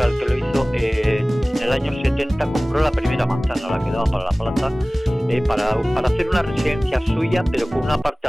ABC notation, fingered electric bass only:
X:1
M:4/4
L:1/16
Q:"Swing 16ths" 1/4=119
K:Bm
V:1 name="Fingered electric bass" clef=bass
B,,, z A,,,2 B,,,3 z B,, B,,2 z2 A,,, A,,, z | B,,, z A,,,2 B,,,3 z B,, B,,2 z2 A,,, A,,, z | B,,, z A,,,2 B,,,3 z B,, B,,2 z2 A,,, B,,, z | A,,, z G,,,2 A,,,3 z A,, A,,2 z2 G,,, G,,, z |]